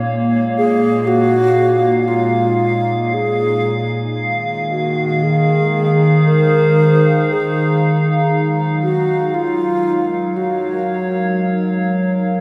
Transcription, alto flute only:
0.58 G#4
1.07 F#4
2.08 F4
3.14 G#4
4.71 F#4
5.23 G#4
6.27 A#4
7.33 G#4
8.83 F#4
9.34 F4
10.36 F#4

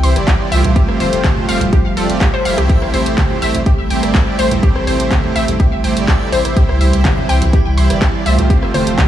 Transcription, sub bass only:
0.03 C2
0.16 G1
0.52 C2
0.64 C2
0.89 F1
1.00 F1
1.13 F1
1.49 F1
1.61 F1
1.85 F1
1.97 F1
2.10 F1
2.45 F1
2.58 C2
2.82 A1
2.94 A1
3.06 A1
3.42 A1
3.55 A1
3.79 A1
3.91 A1
4.03 G1
4.39 A1
4.51 A1
4.76 A1
4.87 A1
5.00 A1
5.36 A1
5.48 A1
5.72 A1
5.84 A1
5.97 G1
6.32 A1
6.45 A1
6.69 C2
6.81 C2
6.93 C2
7.29 C2
7.42 C2
7.66 C2
7.78 C2
7.90 G1
8.26 C2
8.39 C2
8.63 F1
8.74 F1
8.87 F1

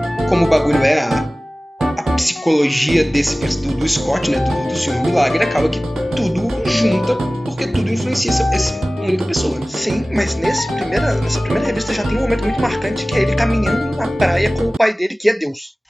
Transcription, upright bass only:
Already playing: A#1
0.19 G#1
0.73 A1
1.12 A1
1.81 D2
2.07 D2
2.89 G1
3.43 G1
3.97 A1
4.34 C2
4.50 F2
5.03 A#1
5.58 A#1
6.11 A1
6.49 A1
6.65 A1
7.19 B1
7.73 G2
8.28 C2
8.67 G2
8.82 G2
9.36 D2
9.90 D2
10.43 A1
10.81 A1
10.96 A1
11.50 G1
12.04 G1
12.58 F#1
12.96 A1
13.12 C2
13.66 F1
14.20 F1
14.74 G1

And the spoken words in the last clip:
E como o bagulho é a, a psicologia desse do, do Scott, né? Do, do Senhor Milagre, acaba que tudo junta, porque tudo influencia essa, essa única pessoa, né? Sim, mas nesse primeira, nessa primeira revista já tem um momento muito marcante que é ele caminhando na praia com o pai dele, que é Deus.